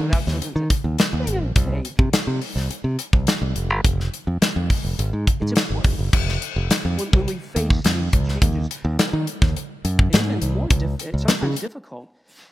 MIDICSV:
0, 0, Header, 1, 4, 480
1, 0, Start_track
1, 0, Tempo, 571810
1, 1308, Time_signature, 4, 2, 24, 8
1, 9803, End_track
2, 0, Start_track
2, 0, Title_t, "Fingered electric bass"
2, 0, Program_c, 0, 33
2, 0, Note_on_c, 0, 51, 78
2, 87, Note_off_c, 0, 51, 0
2, 227, Note_on_c, 0, 39, 80
2, 325, Note_off_c, 0, 39, 0
2, 467, Note_on_c, 0, 51, 87
2, 565, Note_off_c, 0, 51, 0
2, 707, Note_on_c, 0, 39, 83
2, 805, Note_off_c, 0, 39, 0
2, 949, Note_on_c, 0, 39, 73
2, 1046, Note_off_c, 0, 39, 0
2, 1068, Note_on_c, 0, 32, 86
2, 1165, Note_off_c, 0, 32, 0
2, 1187, Note_on_c, 0, 34, 72
2, 1285, Note_off_c, 0, 34, 0
2, 1309, Note_on_c, 0, 36, 107
2, 1504, Note_off_c, 0, 36, 0
2, 1670, Note_on_c, 0, 48, 89
2, 1766, Note_off_c, 0, 48, 0
2, 1907, Note_on_c, 0, 48, 79
2, 2005, Note_off_c, 0, 48, 0
2, 2146, Note_on_c, 0, 36, 82
2, 2244, Note_off_c, 0, 36, 0
2, 2385, Note_on_c, 0, 48, 93
2, 2484, Note_off_c, 0, 48, 0
2, 2628, Note_on_c, 0, 36, 66
2, 2725, Note_off_c, 0, 36, 0
2, 2867, Note_on_c, 0, 36, 77
2, 2965, Note_off_c, 0, 36, 0
2, 2986, Note_on_c, 0, 29, 78
2, 3106, Note_off_c, 0, 29, 0
2, 3106, Note_on_c, 0, 31, 85
2, 3204, Note_off_c, 0, 31, 0
2, 3229, Note_on_c, 0, 29, 88
2, 3423, Note_off_c, 0, 29, 0
2, 3586, Note_on_c, 0, 41, 80
2, 3684, Note_off_c, 0, 41, 0
2, 3828, Note_on_c, 0, 41, 84
2, 3925, Note_off_c, 0, 41, 0
2, 4067, Note_on_c, 0, 29, 72
2, 4165, Note_off_c, 0, 29, 0
2, 4187, Note_on_c, 0, 32, 87
2, 4285, Note_off_c, 0, 32, 0
2, 4307, Note_on_c, 0, 44, 87
2, 4405, Note_off_c, 0, 44, 0
2, 4549, Note_on_c, 0, 44, 81
2, 4646, Note_off_c, 0, 44, 0
2, 4787, Note_on_c, 0, 32, 70
2, 4885, Note_off_c, 0, 32, 0
2, 4906, Note_on_c, 0, 29, 70
2, 5004, Note_off_c, 0, 29, 0
2, 5027, Note_on_c, 0, 30, 79
2, 5125, Note_off_c, 0, 30, 0
2, 5147, Note_on_c, 0, 29, 86
2, 5342, Note_off_c, 0, 29, 0
2, 5508, Note_on_c, 0, 29, 93
2, 5606, Note_off_c, 0, 29, 0
2, 5748, Note_on_c, 0, 41, 91
2, 5846, Note_off_c, 0, 41, 0
2, 5987, Note_on_c, 0, 36, 86
2, 6085, Note_off_c, 0, 36, 0
2, 6348, Note_on_c, 0, 39, 89
2, 6543, Note_off_c, 0, 39, 0
2, 6588, Note_on_c, 0, 41, 85
2, 6782, Note_off_c, 0, 41, 0
2, 6827, Note_on_c, 0, 37, 82
2, 7022, Note_off_c, 0, 37, 0
2, 7068, Note_on_c, 0, 39, 97
2, 7262, Note_off_c, 0, 39, 0
2, 7426, Note_on_c, 0, 39, 90
2, 7524, Note_off_c, 0, 39, 0
2, 7666, Note_on_c, 0, 51, 97
2, 7764, Note_off_c, 0, 51, 0
2, 7907, Note_on_c, 0, 39, 77
2, 8004, Note_off_c, 0, 39, 0
2, 8265, Note_on_c, 0, 42, 82
2, 8461, Note_off_c, 0, 42, 0
2, 8507, Note_on_c, 0, 44, 89
2, 8702, Note_off_c, 0, 44, 0
2, 8746, Note_on_c, 0, 36, 79
2, 8941, Note_off_c, 0, 36, 0
2, 8987, Note_on_c, 0, 37, 98
2, 9182, Note_off_c, 0, 37, 0
2, 9349, Note_on_c, 0, 37, 88
2, 9446, Note_off_c, 0, 37, 0
2, 9590, Note_on_c, 0, 49, 78
2, 9686, Note_off_c, 0, 49, 0
2, 9803, End_track
3, 0, Start_track
3, 0, Title_t, "Muted fingered electric bass strokes"
3, 348, Note_on_c, 9, 29, 44
3, 432, Note_off_c, 9, 29, 0
3, 1788, Note_on_c, 9, 29, 46
3, 1872, Note_off_c, 9, 29, 0
3, 2266, Note_on_c, 9, 29, 48
3, 2350, Note_off_c, 9, 29, 0
3, 3706, Note_on_c, 9, 29, 44
3, 3790, Note_off_c, 9, 29, 0
3, 7547, Note_on_c, 9, 29, 47
3, 7631, Note_off_c, 9, 29, 0
3, 9803, End_track
4, 0, Start_track
4, 0, Title_t, "Drums"
4, 107, Note_on_c, 9, 46, 74
4, 108, Note_on_c, 9, 36, 78
4, 191, Note_off_c, 9, 46, 0
4, 192, Note_off_c, 9, 36, 0
4, 235, Note_on_c, 9, 38, 38
4, 319, Note_off_c, 9, 38, 0
4, 351, Note_on_c, 9, 42, 75
4, 435, Note_off_c, 9, 42, 0
4, 589, Note_on_c, 9, 36, 74
4, 590, Note_on_c, 9, 42, 76
4, 673, Note_off_c, 9, 36, 0
4, 674, Note_off_c, 9, 42, 0
4, 827, Note_on_c, 9, 42, 79
4, 837, Note_on_c, 9, 38, 117
4, 911, Note_off_c, 9, 42, 0
4, 921, Note_off_c, 9, 38, 0
4, 1067, Note_on_c, 9, 42, 60
4, 1151, Note_off_c, 9, 42, 0
4, 1307, Note_on_c, 9, 42, 75
4, 1309, Note_on_c, 9, 36, 92
4, 1391, Note_off_c, 9, 42, 0
4, 1393, Note_off_c, 9, 36, 0
4, 1552, Note_on_c, 9, 42, 74
4, 1636, Note_off_c, 9, 42, 0
4, 1670, Note_on_c, 9, 36, 90
4, 1754, Note_off_c, 9, 36, 0
4, 1790, Note_on_c, 9, 42, 94
4, 1793, Note_on_c, 9, 38, 104
4, 1874, Note_off_c, 9, 42, 0
4, 1877, Note_off_c, 9, 38, 0
4, 2027, Note_on_c, 9, 46, 72
4, 2111, Note_off_c, 9, 46, 0
4, 2156, Note_on_c, 9, 38, 38
4, 2240, Note_off_c, 9, 38, 0
4, 2271, Note_on_c, 9, 42, 71
4, 2355, Note_off_c, 9, 42, 0
4, 2508, Note_on_c, 9, 42, 78
4, 2592, Note_off_c, 9, 42, 0
4, 2628, Note_on_c, 9, 36, 83
4, 2712, Note_off_c, 9, 36, 0
4, 2745, Note_on_c, 9, 42, 78
4, 2755, Note_on_c, 9, 38, 102
4, 2829, Note_off_c, 9, 42, 0
4, 2839, Note_off_c, 9, 38, 0
4, 2986, Note_on_c, 9, 42, 55
4, 3070, Note_off_c, 9, 42, 0
4, 3227, Note_on_c, 9, 42, 81
4, 3228, Note_on_c, 9, 36, 90
4, 3311, Note_off_c, 9, 42, 0
4, 3312, Note_off_c, 9, 36, 0
4, 3358, Note_on_c, 9, 38, 29
4, 3441, Note_off_c, 9, 38, 0
4, 3472, Note_on_c, 9, 42, 62
4, 3556, Note_off_c, 9, 42, 0
4, 3709, Note_on_c, 9, 42, 91
4, 3712, Note_on_c, 9, 38, 106
4, 3793, Note_off_c, 9, 42, 0
4, 3796, Note_off_c, 9, 38, 0
4, 3945, Note_on_c, 9, 46, 72
4, 3946, Note_on_c, 9, 36, 73
4, 4029, Note_off_c, 9, 46, 0
4, 4030, Note_off_c, 9, 36, 0
4, 4190, Note_on_c, 9, 42, 74
4, 4274, Note_off_c, 9, 42, 0
4, 4427, Note_on_c, 9, 36, 77
4, 4427, Note_on_c, 9, 42, 71
4, 4511, Note_off_c, 9, 36, 0
4, 4511, Note_off_c, 9, 42, 0
4, 4664, Note_on_c, 9, 42, 78
4, 4674, Note_on_c, 9, 38, 108
4, 4748, Note_off_c, 9, 42, 0
4, 4758, Note_off_c, 9, 38, 0
4, 4902, Note_on_c, 9, 46, 55
4, 4907, Note_on_c, 9, 36, 79
4, 4986, Note_off_c, 9, 46, 0
4, 4991, Note_off_c, 9, 36, 0
4, 5147, Note_on_c, 9, 36, 92
4, 5147, Note_on_c, 9, 49, 83
4, 5231, Note_off_c, 9, 36, 0
4, 5231, Note_off_c, 9, 49, 0
4, 5275, Note_on_c, 9, 38, 29
4, 5359, Note_off_c, 9, 38, 0
4, 5388, Note_on_c, 9, 42, 69
4, 5472, Note_off_c, 9, 42, 0
4, 5629, Note_on_c, 9, 42, 89
4, 5632, Note_on_c, 9, 38, 100
4, 5713, Note_off_c, 9, 42, 0
4, 5716, Note_off_c, 9, 38, 0
4, 5864, Note_on_c, 9, 42, 66
4, 5948, Note_off_c, 9, 42, 0
4, 5987, Note_on_c, 9, 36, 86
4, 6071, Note_off_c, 9, 36, 0
4, 6110, Note_on_c, 9, 42, 67
4, 6194, Note_off_c, 9, 42, 0
4, 6348, Note_on_c, 9, 42, 75
4, 6431, Note_off_c, 9, 42, 0
4, 6467, Note_on_c, 9, 36, 89
4, 6551, Note_off_c, 9, 36, 0
4, 6585, Note_on_c, 9, 42, 83
4, 6595, Note_on_c, 9, 38, 109
4, 6669, Note_off_c, 9, 42, 0
4, 6679, Note_off_c, 9, 38, 0
4, 6824, Note_on_c, 9, 42, 59
4, 6826, Note_on_c, 9, 36, 76
4, 6907, Note_off_c, 9, 42, 0
4, 6910, Note_off_c, 9, 36, 0
4, 6954, Note_on_c, 9, 38, 30
4, 7038, Note_off_c, 9, 38, 0
4, 7066, Note_on_c, 9, 36, 99
4, 7067, Note_on_c, 9, 42, 82
4, 7150, Note_off_c, 9, 36, 0
4, 7151, Note_off_c, 9, 42, 0
4, 7311, Note_on_c, 9, 42, 78
4, 7394, Note_off_c, 9, 42, 0
4, 7547, Note_on_c, 9, 42, 96
4, 7550, Note_on_c, 9, 38, 118
4, 7631, Note_off_c, 9, 42, 0
4, 7634, Note_off_c, 9, 38, 0
4, 7784, Note_on_c, 9, 42, 61
4, 7867, Note_off_c, 9, 42, 0
4, 7907, Note_on_c, 9, 36, 96
4, 7909, Note_on_c, 9, 38, 40
4, 7991, Note_off_c, 9, 36, 0
4, 7993, Note_off_c, 9, 38, 0
4, 8029, Note_on_c, 9, 42, 68
4, 8113, Note_off_c, 9, 42, 0
4, 8266, Note_on_c, 9, 42, 83
4, 8350, Note_off_c, 9, 42, 0
4, 8386, Note_on_c, 9, 36, 86
4, 8470, Note_off_c, 9, 36, 0
4, 8502, Note_on_c, 9, 42, 83
4, 8512, Note_on_c, 9, 38, 117
4, 8586, Note_off_c, 9, 42, 0
4, 8596, Note_off_c, 9, 38, 0
4, 8743, Note_on_c, 9, 42, 56
4, 8827, Note_off_c, 9, 42, 0
4, 8985, Note_on_c, 9, 42, 88
4, 8987, Note_on_c, 9, 36, 108
4, 9069, Note_off_c, 9, 42, 0
4, 9071, Note_off_c, 9, 36, 0
4, 9229, Note_on_c, 9, 42, 77
4, 9313, Note_off_c, 9, 42, 0
4, 9470, Note_on_c, 9, 42, 92
4, 9472, Note_on_c, 9, 38, 124
4, 9554, Note_off_c, 9, 42, 0
4, 9556, Note_off_c, 9, 38, 0
4, 9707, Note_on_c, 9, 42, 69
4, 9791, Note_off_c, 9, 42, 0
4, 9803, End_track
0, 0, End_of_file